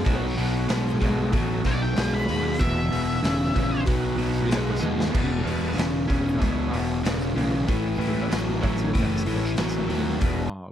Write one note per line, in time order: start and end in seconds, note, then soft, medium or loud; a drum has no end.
0.05 0.34 B1 medium
0.05 0.34 B2 medium
0.05 0.34 F#3 medium
0.05 0.27 B3 medium
0.05 0.26 D#4 medium
0.05 0.27 F#4 medium
0.05 0.27 B4 medium
0.05 kick loud
0.05 open hi-hat medium
0.36 0.66 B1 medium
0.36 0.66 B2 medium
0.36 0.66 F#3 medium
0.36 0.79 B3 medium
0.36 0.79 D#4 medium
0.36 0.79 F#4 medium
0.36 0.79 B4 medium
0.36 open hi-hat medium
0.68 0.98 B1 medium
0.68 0.97 B2 medium
0.68 0.97 G#3 medium
0.68 snare loud
0.68 open hi-hat medium
1.00 1.30 B1 medium
1.00 1.29 B2 medium
1.00 1.29 G#3 medium
1.00 1.85 B3 medium
1.00 1.85 D#4 medium
1.00 1.85 F#4 medium
1.00 1.85 A4 loud
1.00 kick medium
1.00 open hi-hat medium
1.32 1.61 A1 medium
1.32 1.61 B2 medium
1.32 1.61 F#3 medium
1.32 kick loud
1.32 open hi-hat medium
1.64 1.93 B1 medium
1.64 1.93 B2 medium
1.64 1.93 F#3 medium
1.64 1.81 D5 loud
1.64 kick medium
1.64 snare soft
1.64 open hi-hat medium
1.82 2.12 G5 medium
1.96 2.25 B1 medium
1.96 2.24 B2 medium
1.96 2.25 G#3 medium
1.96 snare loud
1.96 open hi-hat medium
2.14 2.59 B5 medium
2.28 2.57 D#2 medium
2.28 2.57 B2 medium
2.28 2.57 G#3 medium
2.28 open hi-hat medium
2.59 2.89 E1 medium
2.59 2.88 E2 medium
2.59 2.88 B2 medium
2.59 2.82 B3 medium
2.59 2.82 E4 medium
2.59 2.82 B4 medium
2.59 3.83 E5 loud
2.59 kick loud
2.59 open hi-hat medium
2.63 2.82 G#4 medium
2.90 3.20 E1 medium
2.90 3.19 E2 medium
2.90 3.20 B2 medium
2.90 3.33 B3 medium
2.90 3.33 E4 medium
2.90 3.34 G#4 medium
2.90 3.33 B4 medium
2.90 open hi-hat medium
3.23 3.51 E1 medium
3.23 3.51 E2 medium
3.23 3.52 C#3 medium
3.23 snare loud
3.23 open hi-hat medium
3.54 3.84 A#1 medium
3.54 3.83 E2 medium
3.54 3.83 C#3 medium
3.54 3.85 B3 medium
3.54 3.87 E4 medium
3.54 3.87 G#4 medium
3.54 3.86 B4 loud
3.54 kick medium
3.54 open hi-hat medium
3.85 4.15 B1 medium
3.85 4.15 B2 medium
3.85 4.15 F#3 loud
3.85 4.88 B3 medium
3.85 4.88 D#4 medium
3.85 4.88 F#4 medium
3.85 4.88 B4 loud
3.85 kick loud
3.85 open hi-hat medium
4.18 4.47 B1 medium
4.18 4.46 B2 medium
4.18 4.47 F#3 medium
4.18 open hi-hat medium
4.49 4.78 B1 medium
4.49 4.78 B2 medium
4.49 4.78 G#3 medium
4.49 snare loud
4.49 open hi-hat medium
4.80 5.10 D#2 medium
4.80 5.09 B2 medium
4.80 5.10 G#3 medium
4.80 high tom medium
5.00 snare medium
5.10 5.41 E2 medium
5.10 5.41 B2 medium
5.10 5.34 B3 medium
5.10 5.34 E4 medium
5.10 5.34 G#4 medium
5.10 5.34 B4 medium
5.15 5.42 E1 medium
5.15 kick loud
5.15 crash medium
5.43 5.73 E1 medium
5.43 5.73 E2 medium
5.43 5.73 B2 medium
5.43 5.87 B3 medium
5.43 5.87 E4 medium
5.43 5.87 G#4 medium
5.43 5.87 B4 medium
5.47 open hi-hat medium
5.75 6.05 E1 medium
5.75 6.04 E2 medium
5.75 6.05 C#3 medium
5.75 open hi-hat medium
5.80 snare loud
6.07 6.38 E1 medium
6.07 6.37 E2 medium
6.07 6.37 C#3 medium
6.07 6.92 B3 medium
6.07 6.92 E4 medium
6.07 6.92 G#4 medium
6.07 6.92 C#5 medium
6.07 kick medium
6.07 open hi-hat medium
6.38 6.69 C#2 medium
6.38 6.68 E2 medium
6.38 6.68 B2 medium
6.38 kick medium
6.38 open hi-hat medium
6.71 7.01 E1 medium
6.71 7.00 E2 medium
6.71 7.00 B2 medium
6.71 open hi-hat medium
7.03 7.32 E1 medium
7.03 7.32 E2 medium
7.03 7.32 C#3 medium
7.03 snare loud
7.03 open hi-hat medium
7.35 7.69 B1 medium
7.35 7.64 E2 medium
7.35 7.64 C#3 medium
7.35 open hi-hat medium
7.66 7.97 A1 medium
7.66 7.96 A2 medium
7.66 7.97 E3 medium
7.66 7.88 C#4 medium
7.66 7.88 E4 medium
7.66 7.88 A4 medium
7.66 7.88 C#5 medium
7.66 kick loud
7.66 open hi-hat medium
7.97 8.27 A1 medium
7.97 8.28 A2 medium
7.97 8.27 E3 medium
7.97 8.41 C#4 medium
7.97 8.40 E4 medium
7.97 8.40 A4 medium
7.97 8.40 B4 medium
7.97 open hi-hat medium
8.30 8.59 A1 medium
8.30 8.59 A2 medium
8.30 8.59 F#3 medium
8.30 snare loud
8.30 open hi-hat medium
8.61 8.92 A1 medium
8.61 8.90 A2 medium
8.61 8.91 F#3 medium
8.61 9.46 C#4 medium
8.61 9.46 E4 medium
8.61 9.46 A4 medium
8.61 9.46 C#5 medium
8.61 8.92 G#5 medium
8.61 kick medium
8.61 open hi-hat medium
8.93 9.23 F#1 medium
8.93 9.23 A2 medium
8.93 9.22 E3 medium
8.93 9.24 A5 medium
8.93 kick medium
8.93 open hi-hat medium
9.26 9.54 A1 medium
9.26 9.55 A2 medium
9.26 9.55 E3 medium
9.26 9.56 G#5 medium
9.26 open hi-hat soft
9.57 9.86 A1 medium
9.57 9.86 A2 medium
9.57 9.86 F#3 medium
9.57 9.74 F#5 medium
9.57 snare loud
9.57 open hi-hat medium
9.77 10.20 E5 medium
9.88 10.18 D#2 medium
9.88 10.17 A2 medium
9.88 10.18 F#3 medium
9.88 open hi-hat soft
10.20 10.50 E1 medium
10.20 10.49 E2 medium
10.20 10.49 B2 medium
10.20 kick loud
10.20 open hi-hat medium
10.24 10.44 B3 medium
10.24 10.43 E4 medium
10.24 10.44 G#4 medium
10.24 10.43 B4 medium